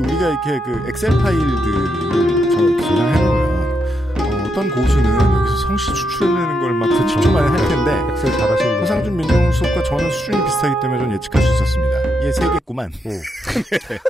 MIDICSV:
0, 0, Header, 1, 6, 480
1, 0, Start_track
1, 0, Tempo, 684775
1, 754, Time_signature, 6, 3, 24, 8
1, 8822, End_track
2, 0, Start_track
2, 0, Title_t, "Clarinet"
2, 0, Program_c, 0, 71
2, 38, Note_on_c, 0, 68, 72
2, 754, Note_on_c, 0, 67, 71
2, 765, Note_off_c, 0, 68, 0
2, 1468, Note_on_c, 0, 65, 68
2, 1479, Note_off_c, 0, 67, 0
2, 1518, Note_on_c, 0, 67, 58
2, 1528, Note_off_c, 0, 65, 0
2, 1566, Note_on_c, 0, 65, 71
2, 1576, Note_off_c, 0, 67, 0
2, 1962, Note_on_c, 0, 63, 71
2, 1972, Note_off_c, 0, 65, 0
2, 2043, Note_off_c, 0, 63, 0
2, 2047, Note_on_c, 0, 63, 72
2, 2200, Note_on_c, 0, 72, 79
2, 2211, Note_off_c, 0, 63, 0
2, 2729, Note_off_c, 0, 72, 0
2, 2862, Note_on_c, 0, 71, 50
2, 2917, Note_on_c, 0, 68, 87
2, 2927, Note_off_c, 0, 71, 0
2, 3627, Note_on_c, 0, 67, 83
2, 3638, Note_off_c, 0, 68, 0
2, 4351, Note_on_c, 0, 65, 79
2, 4361, Note_off_c, 0, 67, 0
2, 5072, Note_on_c, 0, 67, 73
2, 5082, Note_off_c, 0, 65, 0
2, 5319, Note_on_c, 0, 71, 76
2, 5329, Note_off_c, 0, 67, 0
2, 5396, Note_off_c, 0, 71, 0
2, 5400, Note_on_c, 0, 71, 76
2, 5793, Note_on_c, 0, 72, 83
2, 5803, Note_off_c, 0, 71, 0
2, 6029, Note_on_c, 0, 74, 84
2, 6040, Note_off_c, 0, 72, 0
2, 6324, Note_off_c, 0, 74, 0
2, 6520, Note_on_c, 0, 72, 79
2, 6970, Note_off_c, 0, 72, 0
2, 6988, Note_on_c, 0, 72, 79
2, 7237, Note_on_c, 0, 68, 77
2, 7248, Note_off_c, 0, 72, 0
2, 7279, Note_on_c, 0, 71, 64
2, 7290, Note_off_c, 0, 68, 0
2, 7330, Note_on_c, 0, 68, 84
2, 7341, Note_off_c, 0, 71, 0
2, 7774, Note_off_c, 0, 68, 0
2, 7953, Note_on_c, 0, 72, 88
2, 8675, Note_on_c, 0, 68, 78
2, 8686, Note_off_c, 0, 72, 0
2, 8822, Note_off_c, 0, 68, 0
2, 8822, End_track
3, 0, Start_track
3, 0, Title_t, "Qanun"
3, 0, Program_c, 1, 107
3, 59, Note_on_c, 1, 68, 78
3, 778, Note_on_c, 1, 67, 75
3, 820, Note_off_c, 1, 68, 0
3, 832, Note_off_c, 1, 67, 0
3, 835, Note_on_c, 1, 67, 59
3, 879, Note_off_c, 1, 67, 0
3, 882, Note_on_c, 1, 67, 63
3, 927, Note_off_c, 1, 67, 0
3, 930, Note_on_c, 1, 67, 54
3, 979, Note_off_c, 1, 67, 0
3, 981, Note_on_c, 1, 67, 60
3, 1038, Note_off_c, 1, 67, 0
3, 1040, Note_on_c, 1, 67, 50
3, 1096, Note_off_c, 1, 67, 0
3, 1099, Note_on_c, 1, 67, 57
3, 1139, Note_off_c, 1, 67, 0
3, 1142, Note_on_c, 1, 67, 47
3, 1209, Note_off_c, 1, 67, 0
3, 1212, Note_on_c, 1, 67, 53
3, 1249, Note_off_c, 1, 67, 0
3, 1252, Note_on_c, 1, 67, 48
3, 1297, Note_off_c, 1, 67, 0
3, 1300, Note_on_c, 1, 67, 58
3, 1359, Note_off_c, 1, 67, 0
3, 1362, Note_on_c, 1, 67, 55
3, 1405, Note_off_c, 1, 67, 0
3, 1408, Note_on_c, 1, 67, 67
3, 1493, Note_on_c, 1, 65, 76
3, 1542, Note_off_c, 1, 65, 0
3, 1544, Note_on_c, 1, 65, 60
3, 1600, Note_off_c, 1, 65, 0
3, 1602, Note_on_c, 1, 65, 69
3, 1656, Note_off_c, 1, 65, 0
3, 1659, Note_on_c, 1, 65, 57
3, 1701, Note_off_c, 1, 65, 0
3, 1704, Note_on_c, 1, 65, 68
3, 1773, Note_off_c, 1, 65, 0
3, 1776, Note_on_c, 1, 65, 60
3, 1809, Note_off_c, 1, 65, 0
3, 1812, Note_on_c, 1, 65, 69
3, 1871, Note_off_c, 1, 65, 0
3, 1873, Note_on_c, 1, 65, 51
3, 1981, Note_on_c, 1, 63, 75
3, 2020, Note_off_c, 1, 65, 0
3, 2023, Note_on_c, 1, 65, 62
3, 2073, Note_off_c, 1, 63, 0
3, 2076, Note_on_c, 1, 63, 80
3, 2215, Note_on_c, 1, 72, 88
3, 2288, Note_off_c, 1, 67, 0
3, 2937, Note_on_c, 1, 68, 88
3, 2955, Note_off_c, 1, 72, 0
3, 2966, Note_off_c, 1, 65, 0
3, 2972, Note_off_c, 1, 68, 0
3, 2974, Note_on_c, 1, 68, 64
3, 3022, Note_off_c, 1, 68, 0
3, 3025, Note_on_c, 1, 68, 66
3, 3074, Note_off_c, 1, 68, 0
3, 3076, Note_on_c, 1, 68, 56
3, 3087, Note_off_c, 1, 63, 0
3, 3116, Note_off_c, 1, 68, 0
3, 3119, Note_on_c, 1, 68, 60
3, 3176, Note_off_c, 1, 68, 0
3, 3179, Note_on_c, 1, 68, 52
3, 3231, Note_off_c, 1, 68, 0
3, 3234, Note_on_c, 1, 68, 64
3, 3287, Note_off_c, 1, 68, 0
3, 3290, Note_on_c, 1, 68, 48
3, 3339, Note_off_c, 1, 68, 0
3, 3342, Note_on_c, 1, 68, 57
3, 3380, Note_off_c, 1, 68, 0
3, 3383, Note_on_c, 1, 68, 49
3, 3430, Note_off_c, 1, 68, 0
3, 3432, Note_on_c, 1, 68, 59
3, 3489, Note_off_c, 1, 68, 0
3, 3492, Note_on_c, 1, 68, 57
3, 3531, Note_off_c, 1, 68, 0
3, 3534, Note_on_c, 1, 68, 71
3, 3643, Note_on_c, 1, 67, 84
3, 3685, Note_off_c, 1, 68, 0
3, 4356, Note_on_c, 1, 65, 77
3, 4523, Note_off_c, 1, 67, 0
3, 4788, Note_off_c, 1, 65, 0
3, 4791, Note_on_c, 1, 65, 55
3, 4844, Note_on_c, 1, 63, 80
3, 5027, Note_off_c, 1, 65, 0
3, 5030, Note_on_c, 1, 65, 65
3, 5083, Note_on_c, 1, 67, 95
3, 5311, Note_on_c, 1, 71, 94
3, 5348, Note_on_c, 1, 68, 79
3, 5390, Note_off_c, 1, 67, 0
3, 5391, Note_off_c, 1, 71, 0
3, 5394, Note_on_c, 1, 71, 96
3, 5792, Note_on_c, 1, 72, 95
3, 5834, Note_off_c, 1, 71, 0
3, 5837, Note_on_c, 1, 71, 81
3, 5855, Note_off_c, 1, 63, 0
3, 5875, Note_off_c, 1, 72, 0
3, 5878, Note_on_c, 1, 72, 95
3, 5920, Note_off_c, 1, 71, 0
3, 5973, Note_off_c, 1, 65, 0
3, 6027, Note_on_c, 1, 74, 101
3, 6198, Note_off_c, 1, 68, 0
3, 6470, Note_on_c, 1, 71, 78
3, 6506, Note_off_c, 1, 72, 0
3, 6509, Note_on_c, 1, 72, 96
3, 6551, Note_off_c, 1, 71, 0
3, 6718, Note_off_c, 1, 74, 0
3, 6755, Note_on_c, 1, 74, 95
3, 6997, Note_off_c, 1, 72, 0
3, 7000, Note_on_c, 1, 72, 84
3, 7239, Note_on_c, 1, 68, 92
3, 7446, Note_off_c, 1, 74, 0
3, 7739, Note_off_c, 1, 72, 0
3, 7966, Note_on_c, 1, 72, 100
3, 8089, Note_off_c, 1, 68, 0
3, 8697, Note_on_c, 1, 68, 88
3, 8706, Note_off_c, 1, 72, 0
3, 8822, Note_off_c, 1, 68, 0
3, 8822, End_track
4, 0, Start_track
4, 0, Title_t, "Upright bass"
4, 0, Program_c, 2, 32
4, 0, Note_on_c, 2, 36, 82
4, 124, Note_off_c, 2, 36, 0
4, 515, Note_on_c, 2, 36, 82
4, 715, Note_off_c, 2, 36, 0
4, 756, Note_on_c, 2, 36, 85
4, 1157, Note_off_c, 2, 36, 0
4, 1227, Note_on_c, 2, 48, 81
4, 2034, Note_off_c, 2, 48, 0
4, 2191, Note_on_c, 2, 36, 86
4, 2997, Note_off_c, 2, 36, 0
4, 3384, Note_on_c, 2, 36, 87
4, 3589, Note_off_c, 2, 36, 0
4, 3635, Note_on_c, 2, 36, 89
4, 4037, Note_off_c, 2, 36, 0
4, 4117, Note_on_c, 2, 48, 72
4, 4920, Note_off_c, 2, 48, 0
4, 5072, Note_on_c, 2, 36, 77
4, 5878, Note_off_c, 2, 36, 0
4, 6277, Note_on_c, 2, 36, 84
4, 6477, Note_off_c, 2, 36, 0
4, 6518, Note_on_c, 2, 36, 80
4, 6919, Note_off_c, 2, 36, 0
4, 7001, Note_on_c, 2, 48, 69
4, 7803, Note_off_c, 2, 48, 0
4, 7959, Note_on_c, 2, 36, 87
4, 8762, Note_off_c, 2, 36, 0
4, 8822, End_track
5, 0, Start_track
5, 0, Title_t, "Darbuka"
5, 34, Note_on_c, 9, 63, 71
5, 105, Note_off_c, 9, 63, 0
5, 282, Note_on_c, 9, 62, 23
5, 352, Note_off_c, 9, 62, 0
5, 518, Note_on_c, 9, 63, 66
5, 588, Note_off_c, 9, 63, 0
5, 756, Note_on_c, 9, 64, 92
5, 826, Note_off_c, 9, 64, 0
5, 1237, Note_on_c, 9, 63, 56
5, 1307, Note_off_c, 9, 63, 0
5, 1475, Note_on_c, 9, 63, 69
5, 1545, Note_off_c, 9, 63, 0
5, 1723, Note_on_c, 9, 62, 25
5, 1793, Note_off_c, 9, 62, 0
5, 1961, Note_on_c, 9, 63, 70
5, 2031, Note_off_c, 9, 63, 0
5, 2200, Note_on_c, 9, 64, 79
5, 2270, Note_off_c, 9, 64, 0
5, 2671, Note_on_c, 9, 63, 59
5, 2741, Note_off_c, 9, 63, 0
5, 2912, Note_on_c, 9, 63, 65
5, 2982, Note_off_c, 9, 63, 0
5, 3153, Note_on_c, 9, 62, 24
5, 3223, Note_off_c, 9, 62, 0
5, 3395, Note_on_c, 9, 63, 64
5, 3466, Note_off_c, 9, 63, 0
5, 3633, Note_on_c, 9, 64, 85
5, 3703, Note_off_c, 9, 64, 0
5, 4118, Note_on_c, 9, 63, 62
5, 4188, Note_off_c, 9, 63, 0
5, 4360, Note_on_c, 9, 63, 65
5, 4430, Note_off_c, 9, 63, 0
5, 4596, Note_on_c, 9, 62, 25
5, 4666, Note_off_c, 9, 62, 0
5, 4831, Note_on_c, 9, 63, 65
5, 4901, Note_off_c, 9, 63, 0
5, 5069, Note_on_c, 9, 64, 74
5, 5139, Note_off_c, 9, 64, 0
5, 5560, Note_on_c, 9, 63, 64
5, 5630, Note_off_c, 9, 63, 0
5, 5799, Note_on_c, 9, 63, 62
5, 5869, Note_off_c, 9, 63, 0
5, 6041, Note_on_c, 9, 62, 26
5, 6111, Note_off_c, 9, 62, 0
5, 6278, Note_on_c, 9, 63, 59
5, 6348, Note_off_c, 9, 63, 0
5, 6519, Note_on_c, 9, 64, 86
5, 6589, Note_off_c, 9, 64, 0
5, 7004, Note_on_c, 9, 63, 59
5, 7074, Note_off_c, 9, 63, 0
5, 7242, Note_on_c, 9, 63, 62
5, 7312, Note_off_c, 9, 63, 0
5, 7479, Note_on_c, 9, 62, 26
5, 7549, Note_off_c, 9, 62, 0
5, 7720, Note_on_c, 9, 63, 60
5, 7790, Note_off_c, 9, 63, 0
5, 7963, Note_on_c, 9, 64, 89
5, 8033, Note_off_c, 9, 64, 0
5, 8443, Note_on_c, 9, 63, 62
5, 8513, Note_off_c, 9, 63, 0
5, 8681, Note_on_c, 9, 63, 65
5, 8751, Note_off_c, 9, 63, 0
5, 8822, End_track
6, 0, Start_track
6, 0, Title_t, "Frame drum"
6, 28, Note_on_c, 9, 64, 67
6, 98, Note_off_c, 9, 64, 0
6, 761, Note_on_c, 9, 64, 81
6, 831, Note_off_c, 9, 64, 0
6, 1233, Note_on_c, 9, 64, 57
6, 1303, Note_off_c, 9, 64, 0
6, 1478, Note_on_c, 9, 64, 69
6, 1548, Note_off_c, 9, 64, 0
6, 1956, Note_on_c, 9, 64, 64
6, 2026, Note_off_c, 9, 64, 0
6, 2197, Note_on_c, 9, 64, 83
6, 2267, Note_off_c, 9, 64, 0
6, 2918, Note_on_c, 9, 64, 72
6, 2988, Note_off_c, 9, 64, 0
6, 3405, Note_on_c, 9, 64, 63
6, 3475, Note_off_c, 9, 64, 0
6, 3643, Note_on_c, 9, 64, 94
6, 3713, Note_off_c, 9, 64, 0
6, 4120, Note_on_c, 9, 64, 67
6, 4190, Note_off_c, 9, 64, 0
6, 4361, Note_on_c, 9, 64, 62
6, 4431, Note_off_c, 9, 64, 0
6, 4840, Note_on_c, 9, 64, 58
6, 4910, Note_off_c, 9, 64, 0
6, 5080, Note_on_c, 9, 64, 83
6, 5150, Note_off_c, 9, 64, 0
6, 5558, Note_on_c, 9, 64, 61
6, 5628, Note_off_c, 9, 64, 0
6, 5801, Note_on_c, 9, 64, 65
6, 5871, Note_off_c, 9, 64, 0
6, 6284, Note_on_c, 9, 64, 51
6, 6354, Note_off_c, 9, 64, 0
6, 6514, Note_on_c, 9, 64, 95
6, 6584, Note_off_c, 9, 64, 0
6, 7003, Note_on_c, 9, 64, 57
6, 7073, Note_off_c, 9, 64, 0
6, 7237, Note_on_c, 9, 64, 62
6, 7307, Note_off_c, 9, 64, 0
6, 7712, Note_on_c, 9, 64, 61
6, 7782, Note_off_c, 9, 64, 0
6, 7950, Note_on_c, 9, 64, 88
6, 8021, Note_off_c, 9, 64, 0
6, 8442, Note_on_c, 9, 64, 62
6, 8512, Note_off_c, 9, 64, 0
6, 8672, Note_on_c, 9, 64, 69
6, 8742, Note_off_c, 9, 64, 0
6, 8822, End_track
0, 0, End_of_file